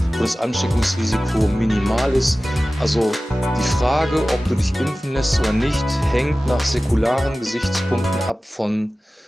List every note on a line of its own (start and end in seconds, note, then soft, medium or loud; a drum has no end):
0.00 0.23 E2 loud
0.13 0.24 D4 medium
0.13 0.31 F#4 loud
0.13 0.24 F#4 medium
0.13 0.24 A4 medium
0.13 0.24 B4 medium
0.13 closed hi-hat medium
0.25 closed hi-hat medium
0.42 closed hi-hat soft
0.54 1.10 F#2 loud
0.54 0.68 D4 medium
0.54 0.68 F#4 medium
0.54 0.68 A4 medium
0.54 0.68 B4 medium
0.71 0.82 D4 medium
0.71 0.82 F#4 medium
0.71 0.82 A4 medium
0.71 0.82 B4 medium
0.71 kick loud
0.71 closed hi-hat soft
0.77 closed hi-hat soft
0.83 clap loud
0.83 closed hi-hat medium
0.91 closed hi-hat soft
1.00 clap soft
1.12 1.68 B1 medium
1.12 1.26 D4 loud
1.12 1.23 E4 medium
1.12 1.26 F#4 medium
1.12 1.26 A4 loud
1.12 1.26 B4 loud
1.12 shaker medium
1.28 1.36 E4 medium
1.28 closed hi-hat soft
1.31 closed hi-hat soft
1.37 closed hi-hat soft
1.41 1.62 D4 medium
1.41 1.62 F#4 medium
1.41 1.62 A4 medium
1.41 1.62 B4 loud
1.41 kick loud
1.41 closed hi-hat medium
1.50 closed hi-hat soft
1.70 2.12 B1 loud
1.70 1.91 F#4 medium
1.86 1.97 D4 medium
1.86 1.97 F#4 medium
1.86 1.97 A4 medium
1.86 1.97 B4 medium
1.86 closed hi-hat soft
1.98 clap loud
1.98 closed hi-hat medium
2.15 2.41 B1 loud
2.15 snare medium
2.15 closed hi-hat soft
2.27 kick loud
2.27 shaker medium
2.44 2.99 D2 loud
2.44 2.54 D4 medium
2.44 2.54 F#4 medium
2.44 2.54 A4 medium
2.44 2.54 B4 loud
2.44 2.52 B4 medium
2.44 closed hi-hat medium
2.56 2.71 D4 medium
2.56 2.71 F#4 medium
2.56 2.71 A4 medium
2.56 2.67 B4 medium
2.56 2.71 D5 loud
2.56 kick medium
2.56 closed hi-hat medium
2.72 closed hi-hat soft
2.85 snare soft
3.01 3.26 D4 medium
3.01 3.26 F#4 medium
3.01 3.26 A4 medium
3.01 3.26 B4 medium
3.01 clap soft
3.01 closed hi-hat soft
3.04 clap soft
3.04 closed hi-hat soft
3.08 clap soft
3.08 closed hi-hat soft
3.11 clap loud
3.11 closed hi-hat soft
3.14 closed hi-hat medium
3.18 closed hi-hat soft
3.22 closed hi-hat soft
3.26 closed hi-hat soft
3.30 3.70 B1 medium
3.30 3.41 D4 medium
3.30 3.41 F#4 medium
3.30 3.41 A4 medium
3.30 3.41 B4 loud
3.43 3.57 D4 loud
3.43 3.57 F#4 medium
3.43 3.57 A4 medium
3.43 3.57 B4 loud
3.43 shaker medium
3.59 3.70 D4 medium
3.59 3.70 F#4 medium
3.59 3.70 A4 medium
3.59 3.70 B4 loud
3.59 closed hi-hat medium
3.71 4.14 C#2 loud
3.71 4.13 C#4 loud
3.71 4.13 E4 medium
3.71 4.13 G#4 medium
3.71 4.13 B4 loud
3.71 kick loud
3.71 closed hi-hat medium
4.01 4.21 G#4 loud
4.17 4.43 B1 medium
4.17 4.28 C#4 medium
4.17 4.28 E4 medium
4.17 4.28 G#4 medium
4.17 4.28 B4 medium
4.17 closed hi-hat soft
4.29 clap loud
4.29 closed hi-hat medium
4.45 4.85 F#2 loud
4.45 snare medium
4.45 closed hi-hat soft
4.58 kick loud
4.58 shaker medium
4.74 4.85 C#4 medium
4.74 4.85 E4 medium
4.74 4.93 F#4 loud
4.74 4.85 G#4 medium
4.74 4.85 B4 loud
4.74 closed hi-hat medium
4.87 closed hi-hat medium
5.03 closed hi-hat soft
5.16 5.71 G#1 loud
5.16 5.30 C#4 medium
5.16 5.30 E4 medium
5.16 5.30 G#4 medium
5.16 5.30 B4 medium
5.32 5.43 C#4 medium
5.32 5.43 E4 medium
5.32 5.51 F#4 medium
5.32 5.43 G#4 medium
5.32 5.43 B4 medium
5.32 kick loud
5.32 closed hi-hat medium
5.44 clap loud
5.44 closed hi-hat medium
5.61 6.41 E4 loud
5.61 clap soft
5.73 6.29 C#2 medium
5.73 5.88 C#4 loud
5.73 5.88 E4 loud
5.73 5.88 G#4 loud
5.73 5.88 B4 loud
5.73 shaker medium
5.90 closed hi-hat medium
6.02 6.24 C#4 medium
6.02 6.24 E4 medium
6.02 6.24 G#4 medium
6.02 6.24 B4 loud
6.02 kick loud
6.02 closed hi-hat medium
6.19 closed hi-hat soft
6.31 6.74 C#2 loud
6.48 6.58 C#4 medium
6.48 6.58 E4 medium
6.48 6.58 G#4 medium
6.48 6.58 B4 medium
6.48 snare soft
6.48 closed hi-hat medium
6.60 clap loud
6.60 closed hi-hat soft
6.68 closed hi-hat soft
6.76 7.03 C#2 loud
6.76 closed hi-hat soft
6.83 closed hi-hat medium
6.89 kick loud
6.89 shaker medium
7.05 7.16 C#4 medium
7.05 7.16 E4 medium
7.05 7.13 F#4 medium
7.05 7.16 G#4 medium
7.05 7.16 B4 loud
7.05 closed hi-hat medium
7.17 7.32 C#4 medium
7.17 7.32 E4 medium
7.17 7.28 F#4 medium
7.17 7.32 G#4 medium
7.17 7.32 E5 loud
7.17 kick medium
7.17 closed hi-hat medium
7.34 closed hi-hat soft
7.46 7.91 B4 loud
7.46 snare soft
7.63 8.02 F#2 loud
7.63 7.88 C#4 medium
7.63 7.88 E4 medium
7.63 7.88 G#4 medium
7.63 7.88 B4 medium
7.63 clap soft
7.63 closed hi-hat medium
7.75 clap loud
7.75 closed hi-hat medium
7.92 8.02 C#4 medium
7.92 8.02 E4 medium
7.92 8.02 G#4 medium
7.92 8.02 B4 loud
7.98 closed hi-hat soft
8.04 8.30 F#2 loud
8.04 8.18 C#4 loud
8.04 8.18 E4 medium
8.04 8.18 G#4 medium
8.04 8.18 B4 loud
8.04 closed hi-hat medium
8.13 closed hi-hat medium
8.21 8.30 C#4 medium
8.21 8.30 E4 medium
8.21 8.30 G#4 medium
8.21 8.30 B4 loud
8.21 closed hi-hat medium